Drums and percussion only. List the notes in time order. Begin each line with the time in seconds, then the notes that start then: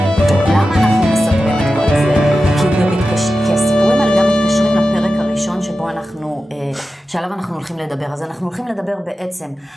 0.18 bodhran
0.35 bodhran
0.40 bodhran
0.47 bodhran
0.63 bodhran
0.75 bodhran
1.03 bodhran
1.31 bodhran
1.47 bodhran
1.53 bodhran
1.60 bodhran
1.76 bodhran
1.88 bodhran
2.16 bodhran
2.32 bodhran
2.44 bodhran
2.60 bodhran
2.72 bodhran
2.88 bodhran
3.00 bodhran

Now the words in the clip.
טוב. למה אנחנו מספרים את כל זה? כי, גם מתקש... כי הסיפורים האלה גם מתקשרים לפרק הראשון שבו אנחנו, אה, שעליו אנחנו הולכים לדבר. אז אנחנו הולכים לדבר בעצם